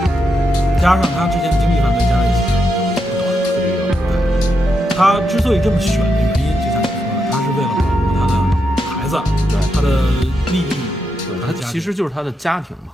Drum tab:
HH |x---x---x---x---x---x---x---x---|x---x---x---x---x---x---x---x---|x---x---x---xxxxx---x---x---x---|
SD |------r-o---------------o-------|--------o---------------o-------|--------o-------------r-o-------|
BD |o-----o-------------------------|o-----------o-------o-----------|o-----o-------------o-----------|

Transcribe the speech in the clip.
对对加上他之前的经济犯罪加在一起，可能就不短了。不低了。对，他之所以这么选的原因，就像你说的，他是为了保护他的孩子，对他的利益，对，他他的家庭其实就是他的家庭嘛。